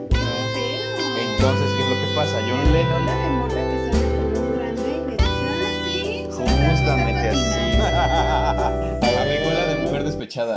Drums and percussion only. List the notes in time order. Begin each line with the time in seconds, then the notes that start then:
0.11 kick, closed hi-hat
0.54 closed hi-hat
0.96 closed hi-hat
1.38 snare, closed hi-hat
1.81 closed hi-hat
2.24 closed hi-hat
2.65 kick, closed hi-hat
3.08 closed hi-hat
3.50 closed hi-hat
3.92 snare, closed hi-hat
4.35 closed hi-hat
4.77 snare, closed hi-hat
5.19 kick, closed hi-hat
5.62 closed hi-hat
6.04 closed hi-hat
6.46 snare, closed hi-hat
6.89 closed hi-hat
7.30 closed hi-hat
7.72 kick, closed hi-hat
8.16 closed hi-hat
8.59 closed hi-hat
9.02 snare, closed hi-hat
9.44 closed hi-hat
9.86 closed hi-hat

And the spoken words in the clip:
Qué No. feo. Entonces, ¿qué es lo que pasa? John aplicó Lennon la de morra que sale con un grande y le dice, ah, sí, justamente así. mamá". aplicó la de mujer despechada.